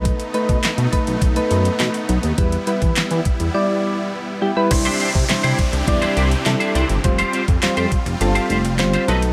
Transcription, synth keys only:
X:1
M:4/4
L:1/16
Q:1/4=103
K:Flyd
V:1 name="Synth keys"
[A,^DB] z [A,DB]2 z2 [A,DB]2 z [A,DB]4 z3 | [G,EB] z [G,EB]4 z2 [G,Ed]4 z2 [G,EG] [G,EB] | [G,DEc]2 z2 [G,DEc]2 z2 [G,DEd]2 z2 [G,DEA]2 z2 | [G,CFc]2 z2 [G,CFc]2 z2 [G,CFA]2 z2 [G,CFc]2 [^F,B,^DA]2 |]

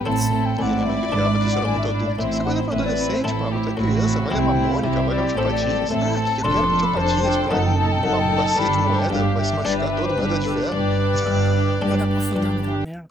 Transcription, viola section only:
X:1
M:4/4
L:1/8
Q:1/4=113
K:Ador
V:1 name="Viola section"
C C C C D D D D | C C C C C C C C | [K:Gmix] C C C C C C C C | D D D D ^D D D D |
D D D D D D D D | D D D D D D D D |]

